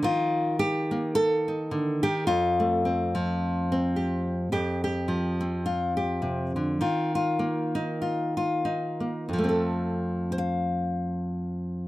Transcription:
0.02 D#3 F4
0.59 G4
0.91 A#3
1.15 A4
1.48 D#4
1.71 D3
2.03 D#3 G4
2.27 F2 F4
2.60 A3
2.85 C4
3.15 F3
3.72 C4
3.96 G4
4.52 F2 G4
4.84 G4
5.08 F3
5.41 C4
5.66 F4
5.97 G4
6.22 C3
6.56 D3
6.81 D#3 F4
7.15 F4
7.39 A#3
7.75 D#4
8.02 F4
8.37 F4
8.65 D#4
9.00 A#3
9.29 F2
9.33 F3
9.38 A3
9.44 C4
9.49 A4
10.32 C5
10.38 F5

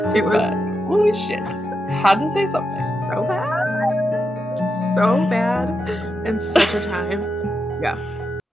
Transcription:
Already playing: F#3 G#3 G#4 F#5 G#5
0.03 F#2 A5
0.26 C#5 G#5
0.49 C#4 A4
0.72 C#5 G#5
0.94 A3 G#5
1.17 C#5 G#5
1.39 C#4 A4
1.63 C#5 G#5
1.88 C#3 A5
2.10 C#5 G#5
2.34 C#4 A4
2.56 C#5 G#5
2.78 B2 A5
3.01 C#5 D#5
3.22 C#4 A4
3.44 C#5 D#5
3.65 A3 D#5
3.89 C#5 D#5
4.11 C#4 A4
4.36 C#5 D#5
4.58 F#3 A5
4.81 C#5 D#5
5.05 C#4 A4
5.29 C#5 D#5
5.54 E2 G#5
5.78 B4 F#5
6.02 B3 G#4
6.25 B4 F#5
6.49 G#3 F#5
6.73 B4 F#5
6.95 B3 G#4
7.20 B4 F#5
7.43 B2 G#5
7.70 B4 F#5
7.94 B3 G#4
8.19 B4 F#5

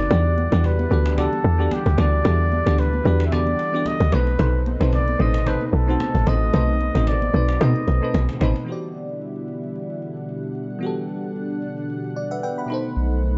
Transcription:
Already playing: B2 A3 C4 D#4 F#4 B4 D5 F#5
0.09 E2 D3 E3 G3 B3 D4 E4 F#4 G4 D5, cajon bass, low conga
0.25 cajon slap
0.37 cajon slap, high conga
0.51 E2 E3 B3 D4 F#4 G4 D5, cajon slap
0.64 B4, cajon bass
0.79 high conga
0.90 D2 E3 B3 D4 F#4 G4 A4 D5, low conga
1.06 cajon slap
1.16 E3 B3 D4 F#4 G4 A4 D5, cajon bass
1.33 cajon slap, high conga
1.44 E2, cajon slap
1.58 E3 B3 D4 F#4 G4 D5, cajon slap
1.71 G4, cajon bass, cajon slap, high conga
1.86 D2, cajon bass
1.97 D2 E3 B3 D4 F#4 G4 A4 D5, cajon slap, high conga, low conga
2.13 cajon slap
2.23 E2 E3 B3 D4 F#4 G4 A4 D5, cajon bass, low conga
2.40 cajon slap
2.52 cajon slap, high conga
2.65 D2 E3 B3 D4 F#4 G4 A4 D5, cajon slap
2.78 B4, cajon bass
2.93 cajon slap, high conga
3.04 E2 E3 B3 D4 F#4 G4 D5, low conga
3.20 cajon slap
3.27 E3 E5
3.31 B3 D4 F#4 G4 A4 D5, cajon bass
3.47 cajon slap, high conga
3.59 cajon slap
3.72 E3 B3 D4 F#4 G4 D5, cajon slap
3.86 D#5, cajon bass, cajon slap, high conga
4.00 D2, cajon bass
4.11 B1 B2 A3 C4 D#4 A4 B4 C5, cajon slap, high conga, low conga
4.27 cajon slap
4.39 B1 D#4 A4 C5, cajon bass, low conga
4.54 cajon slap
4.66 cajon slap, high conga
4.79 B1 B2 A3 C4 D#4 A4 B4 C5, cajon slap
4.93 D5, cajon bass
5.07 cajon slap, high conga
5.18 A1 B2 A3 C4 D#4 A4 C5 D#5, low conga
5.34 cajon slap
5.45 B2 A3 C4 D#4 A4 B4 C5, cajon bass
5.61 cajon slap, high conga
5.68 B4
5.73 B1 A4, cajon slap
5.86 B2 A3 C4 D#4 F#4 A4 C5, cajon slap
6.00 cajon bass, cajon slap, high conga
6.15 A1, cajon bass
6.25 A1 B2 A3 C4 D#4 A4 C5 D#5, cajon slap, high conga, low conga
6.42 cajon slap
6.52 B1 B2 A3 C4 D#4 A4 B4 C5, cajon bass, low conga
6.68 cajon slap
6.81 high conga
6.93 A1 B2 A3 C4 D#4 F#4 A4 C5, cajon bass, cajon slap
7.07 D5, cajon bass, cajon slap
7.22 cajon slap, high conga
7.32 B1 B2 A3 C4 D#4 A4 B4 C5, low conga
7.49 cajon slap
7.59 B2 A3 C4 D#4 A4 B4 C5 D#5, cajon bass
7.76 cajon slap, high conga
7.88 B1, cajon slap
8.01 B2 A3 C4 D#4 A4 B4 C5, cajon slap
8.14 B1, cajon bass, cajon slap, high conga
8.29 cajon bass, cajon slap
8.39 A1 B2 A3 C4 D#4 A4 B4 C5, cajon slap, high conga, low conga
8.56 cajon slap
8.65 B2 D3 E3 G3 B3 E4 F#4 F#5, cajon slap
8.70 G4 D5
8.83 cajon slap
8.95 cajon slap
9.09 cajon slap
9.22 cajon slap
9.36 cajon slap
9.48 cajon slap
9.64 cajon slap
9.76 cajon slap
9.90 cajon slap
10.02 cajon slap
10.17 cajon slap
10.29 cajon slap
10.43 cajon slap
10.55 cajon slap
10.70 cajon slap
10.79 E3 B3 D4 F#4, cajon slap
10.84 G4 A4
10.97 cajon slap
11.09 cajon slap
11.23 cajon slap
11.36 cajon slap
11.50 cajon slap
11.62 cajon slap
11.78 cajon slap
11.90 cajon slap
12.04 cajon slap
12.16 D5, cajon slap
12.31 B4 E5 F#5, cajon slap
12.43 B4 F#5 G5, cajon slap
12.57 F#5 B5, cajon slap
12.66 B2 D#3 A3 B3 D#4 B5, cajon slap
12.72 A4 C5
12.84 cajon slap
12.96 B1, cajon slap
13.11 cajon slap
13.23 cajon slap

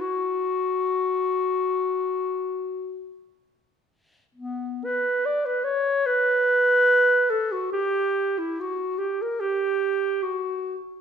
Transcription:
0.01 F#4
4.35 B3
4.85 B4
5.25 D5
5.46 B4
5.64 C#5
6.06 B4
7.30 A4
7.52 F#4
7.72 G4
8.38 E4
8.60 F#4
8.98 G4
9.22 A#4
9.40 G4
10.22 F#4

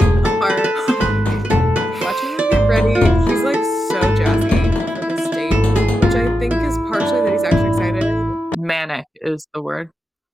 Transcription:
Already playing: C5
0.00 E1 G#4, riq, frame drum
0.25 A4, riq, frame drum
0.50 B4
0.57 A4
0.64 B4
0.88 C5
1.00 G#1 B4, riq, frame drum
1.26 riq, frame drum
1.45 B4
1.50 E1 A4, riq, frame drum
1.76 B4, riq, frame drum
2.01 C5
2.39 D5
2.51 G#1 C5, riq, frame drum
2.76 riq, frame drum
2.95 F4
3.01 E1, riq, frame drum
3.05 E4
3.27 G#4, riq, frame drum
3.54 A4
3.90 B4
4.01 G#1 A4, riq, frame drum
4.26 E4, riq, frame drum
4.34 E4
4.41 E4
4.49 E1 E4, riq, frame drum
4.56 E4
4.64 E4
4.72 E4, riq, frame drum
4.80 E4
4.87 E4
4.95 E4
5.02 E4
5.10 E4
5.18 E4
5.25 E4
5.32 E4
5.40 riq
5.51 G#1 A4, riq, frame drum
5.64 riq
5.76 G#4, riq, frame drum
5.88 riq
6.02 A1 F4, frame drum
6.27 frame drum
6.51 E4
6.93 E4
7.00 D4, frame drum
7.27 frame drum
7.51 A1 E4, frame drum
7.77 frame drum
8.01 E4

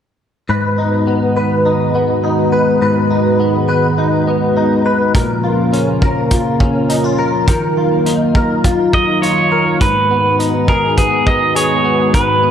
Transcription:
0.49 G#2 D#3 G#3 B3 F#4 B4
0.78 D#4
1.07 B3
1.37 B4
1.65 D#4
1.95 B3
2.24 D#4
2.52 B4
2.81 G#2 B4
3.10 D#4
3.40 B3
3.69 B4
3.98 D#4
4.27 B3
4.57 D#4
4.86 B4
5.14 A#2 C#3 F3 A#3 F4 A#4, kick, closed hi-hat
5.44 F4
5.72 C#4, closed hi-hat
6.02 A#4, kick
6.31 F4, kick, closed hi-hat
6.60 C#4, kick
6.89 D#4, closed hi-hat
7.04 F4
7.19 A#4
7.48 D#3 F#3 F4 A#4, kick, closed hi-hat
7.77 F4
8.06 D#4, closed hi-hat
8.35 A#4, kick
8.64 F4, kick, closed hi-hat
8.93 D#4 D#5, kick
9.22 F4 C#5, closed hi-hat
9.52 A#4
9.81 G#2 D#3 G#3 B3 F#4 B4, kick, closed hi-hat
10.10 B3
10.39 D#4, closed hi-hat
10.68 G#4 A#4, kick
10.97 B3 G#4, kick, closed hi-hat
11.26 D#4 D#5, kick
11.55 G#4 C#5, closed hi-hat
11.84 B3
12.14 G#2 B4, kick, closed hi-hat
12.43 B3

